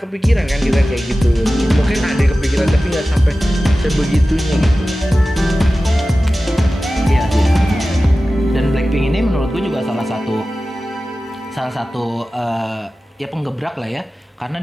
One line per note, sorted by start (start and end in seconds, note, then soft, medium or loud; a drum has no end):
0.24 0.45 A1 medium
0.24 8.06 G6 medium
0.24 kick loud
0.24 shaker medium
0.24 shaker soft
0.38 0.42 G3 medium
0.38 snare soft
0.38 shaker soft
0.48 0.69 E1 medium
0.48 2.19 A4 medium
0.48 open hi-hat loud
0.48 shaker medium
0.58 2.19 B4 medium
0.62 0.76 A3 medium
0.62 0.76 B3 medium
0.62 0.76 C4 medium
0.62 0.76 G4 medium
0.62 closed hi-hat medium
0.62 shaker soft
0.73 0.84 C2 medium
0.73 0.79 G4 medium
0.73 kick loud
0.73 snare loud
0.73 open hi-hat medium
0.73 shaker soft
0.87 shaker soft
0.97 open hi-hat loud
0.97 shaker medium
1.11 1.43 E1 medium
1.11 1.16 G3 medium
1.11 closed hi-hat medium
1.11 shaker soft
1.22 kick loud
1.22 shaker medium
1.22 shaker soft
1.35 snare soft
1.35 closed hi-hat medium
1.35 shaker soft
1.46 1.92 A1 medium
1.46 2.18 A3 medium
1.46 2.18 B3 medium
1.46 2.18 C4 medium
1.46 1.52 G4 medium
1.46 2.18 A4 loud
1.46 open hi-hat medium
1.46 shaker medium
1.60 closed hi-hat soft
1.60 closed hi-hat medium
1.60 shaker soft
1.70 kick loud
1.70 snare loud
1.70 shaker medium
1.70 shaker soft
1.84 1.89 G3 medium
1.84 snare soft
1.84 closed hi-hat medium
1.84 shaker soft
1.95 2.06 A1 medium
1.95 open hi-hat loud
1.95 shaker medium
2.08 snare soft
2.08 closed hi-hat medium
2.08 shaker soft
2.19 2.40 F1 loud
2.19 4.14 D#4 medium
2.19 2.25 G4 medium
2.19 kick loud
2.19 shaker medium
2.19 shaker soft
2.33 shaker soft
2.43 2.65 C2 medium
2.43 open hi-hat loud
2.43 shaker medium
2.57 2.71 F3 medium
2.57 2.62 G3 medium
2.57 2.71 G3 medium
2.57 2.71 G#3 medium
2.57 2.71 D#4 medium
2.57 closed hi-hat medium
2.57 closed hi-hat soft
2.57 shaker soft
2.68 2.79 G#1 medium
2.68 kick loud
2.68 snare loud
2.68 shaker medium
2.68 shaker soft
2.82 snare soft
2.82 shaker soft
2.92 2.98 G4 medium
2.92 open hi-hat loud
2.92 shaker medium
3.06 3.38 C2 medium
3.06 closed hi-hat medium
3.06 shaker soft
3.17 kick loud
3.17 shaker medium
3.17 shaker soft
3.30 3.35 G3 medium
3.30 closed hi-hat medium
3.30 shaker soft
3.41 3.87 F1 medium
3.41 4.13 F3 medium
3.41 4.13 G3 medium
3.41 4.13 G#3 medium
3.41 4.13 F4 loud
3.41 open hi-hat loud
3.41 shaker medium
3.55 closed hi-hat medium
3.55 shaker soft
3.65 3.72 G4 medium
3.65 kick loud
3.65 snare loud
3.65 shaker medium
3.65 shaker soft
3.79 snare soft
3.79 closed hi-hat soft
3.79 shaker soft
3.90 4.01 F1 medium
3.90 open hi-hat loud
3.90 shaker medium
4.04 4.08 G3 medium
4.04 closed hi-hat medium
4.04 shaker soft
4.14 4.35 E1 loud
4.14 8.05 D4 medium
4.14 5.83 F#4 medium
4.14 8.01 D5 medium
4.14 8.01 E5 medium
4.14 kick loud
4.14 shaker medium
4.14 shaker soft
4.26 5.85 F#4 loud
4.26 snare soft
4.26 shaker soft
4.39 4.60 B1 medium
4.39 4.45 F#4 medium
4.39 8.05 E5 medium
4.39 open hi-hat loud
4.39 shaker medium
4.52 4.66 E3 medium
4.52 4.66 F#3 medium
4.52 4.66 G3 medium
4.52 4.66 D4 medium
4.52 closed hi-hat medium
4.52 shaker soft
4.63 4.75 G1 medium
4.63 kick loud
4.63 snare loud
4.63 open hi-hat medium
4.63 shaker soft
4.77 4.81 F#3 medium
4.77 shaker soft
4.87 open hi-hat loud
4.87 shaker medium
5.01 5.33 B1 medium
5.01 5.10 D5 medium
5.01 closed hi-hat medium
5.01 shaker soft
5.12 5.18 F#4 medium
5.12 5.33 A4 medium
5.12 kick loud
5.12 shaker medium
5.12 shaker soft
5.26 snare soft
5.26 closed hi-hat medium
5.26 shaker soft
5.36 5.82 E1 medium
5.36 5.84 E3 medium
5.36 5.84 F#3 medium
5.36 5.84 G3 medium
5.36 5.84 E4 loud
5.36 5.58 G4 medium
5.36 open hi-hat loud
5.36 shaker medium
5.50 5.55 F#3 medium
5.50 closed hi-hat soft
5.50 closed hi-hat medium
5.50 shaker soft
5.61 kick loud
5.61 snare loud
5.61 shaker medium
5.61 shaker soft
5.74 snare soft
5.74 closed hi-hat soft
5.74 shaker soft
5.85 5.96 D2 medium
5.85 8.02 F3 medium
5.85 8.02 C4 medium
5.85 5.91 A4 medium
5.85 6.06 F5 medium
5.85 open hi-hat loud
5.85 shaker medium
5.99 snare medium
5.99 closed hi-hat medium
5.99 shaker soft
6.09 6.30 D2 loud
6.09 kick loud
6.09 shaker medium
6.09 shaker soft
6.23 6.28 A3 medium
6.23 8.04 C6 medium
6.23 closed hi-hat soft
6.23 shaker soft
6.29 8.04 F3 medium
6.34 6.55 A1 medium
6.34 open hi-hat loud
6.34 shaker medium
6.47 6.61 D4 medium
6.47 6.61 E4 medium
6.47 6.61 F4 medium
6.47 6.61 C5 medium
6.47 closed hi-hat soft
6.47 closed hi-hat medium
6.47 shaker soft
6.58 6.70 F2 medium
6.58 6.64 A4 medium
6.58 kick loud
6.58 snare loud
6.58 shaker medium
6.58 shaker soft
6.72 snare medium
6.72 shaker soft
6.82 7.05 G5 medium
6.82 open hi-hat loud
6.82 shaker medium
6.96 7.29 A1 medium
6.96 7.01 A3 medium
6.96 closed hi-hat medium
6.96 shaker soft
7.07 7.42 A5 medium
7.07 kick loud
7.07 shaker medium
7.07 shaker soft
7.21 closed hi-hat soft
7.21 shaker soft
7.31 7.69 D2 loud
7.31 8.03 D4 medium
7.31 8.03 E4 medium
7.31 8.03 F4 medium
7.31 7.37 A4 medium
7.31 8.03 D5 loud
7.31 open hi-hat loud
7.31 shaker medium
7.45 7.94 G5 loud
7.45 closed hi-hat medium
7.45 shaker soft
7.56 kick loud
7.56 snare loud
7.56 shaker medium
7.56 shaker soft
7.69 7.78 F2 medium
7.69 7.74 A3 medium
7.69 snare soft
7.69 closed hi-hat soft
7.69 shaker soft
7.80 open hi-hat loud
7.80 shaker medium
7.94 8.03 D2 medium
7.94 closed hi-hat medium
7.94 shaker soft
8.04 9.47 A1 loud
8.04 8.27 G3 medium
8.04 12.01 A3 medium
8.04 12.01 B3 medium
8.04 12.01 C4 medium
8.04 12.01 G4 medium
8.04 12.01 B4 medium
8.04 kick loud
8.13 12.09 A4 medium
8.20 12.17 G5 medium
8.27 12.23 B5 medium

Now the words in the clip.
kepikiran kan kita kayak gitu loh. Iya. Mungkin ada kepikiran tapi nggak sampai sebegitunya gitu loh. iya iya benar-benar dan Blackpink ini menurut gue juga salah satu salah satu eh, ya penggebrak lah ya karena